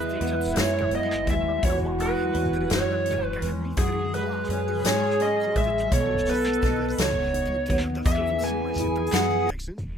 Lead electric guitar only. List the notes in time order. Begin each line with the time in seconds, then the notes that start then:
Already playing: B4
0.60 C#5
0.95 D#5
1.30 E5
1.65 C#5
2.02 B4
2.72 C#5
3.27 B4
3.79 G#4
4.15 B4
4.87 C#5
5.22 D#5
5.57 E5
5.94 C#5
6.30 B4
7.01 C#5
8.07 E5
8.44 G#5
9.14 F#5